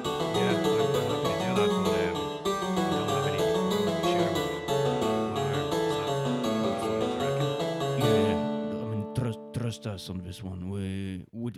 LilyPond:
<<
  \new Staff \with { instrumentName = "Harpsichord" } { \time 4/4 \key d \major \tempo 4 = 88 fis'8 gis'8 a'8 b'8 cis''8 gis'8 a'4 | g'8 fis'8 g'8 a'8 b'8 cis''8 b'8 a'8 | fis'4 a'4 cis''2 | <a d' fis''>1 | }
  \new Staff \with { instrumentName = "Harpsichord" } { \clef bass \time 4/4 \key d \major d16 e16 fis16 e16 d16 cis16 b,16 d16 e16 fis16 gis16 fis16 e8 d8 | g16 fis16 e16 d16 cis16 d16 e16 fis16 gis16 e16 eis16 e16 d8 cis16 b,16 | a,8 cis16 d16 e16 d16 cis16 b,16 a,16 g,16 a,16 b,16 cis16 d16 e16 cis16 | d1 | }
>>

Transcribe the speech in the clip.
yeah, I'm I'm happy to do that, but um, I don't have any. I don't have my shooter with me. I'm I'm, I'm unarmed. Is that that'll be fine? Do you reckon? Yeah, yeah. I mean, trust trust us on this one. We we,